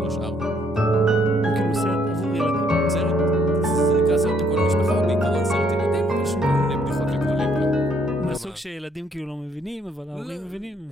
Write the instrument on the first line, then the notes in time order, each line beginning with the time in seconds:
harp
Already playing: E2 B2 G#3 B3 D4 E4 C#5 E5 F#5 G#5 C#6
0.06 F#3
0.39 F#3 G#3 D4 D6
0.45 D5
0.76 A2 E5 E6
0.93 G#3
1.07 B3 F#5 F#6
1.26 C#4
1.43 G#4 G#5 G#6
1.57 B4
1.75 G#4 E5 E6
1.92 B4
2.06 G#4
2.23 C#4
2.39 B3 D5 D6
2.54 G#3
2.69 E2 C#5 C#6
2.86 F#3
3.01 A3
3.19 D4
3.33 F#4
3.47 D4
3.63 A3 A4 A5
3.77 D4
3.94 F#4
4.10 D4
4.23 A3 B4
4.28 B5
4.41 F#3
4.56 F#2 C#5 C#6
4.72 G#3
4.87 A#3 D#5 D#6
5.03 F4
5.21 G#4 F5 F6
5.34 A#4
5.50 G#4 C#5 C#6
5.64 A#4
5.79 G#4
5.94 F4
6.09 A#3 C5 C6
6.25 G#3
6.42 C#2 A#4 A#5
6.59 F#3
6.75 B3
6.90 D#4
7.07 F#4
7.21 D#4
7.39 B3 G#4 G#5
7.55 D#4
7.73 F#4
7.90 D#4
8.07 B3
8.23 F#3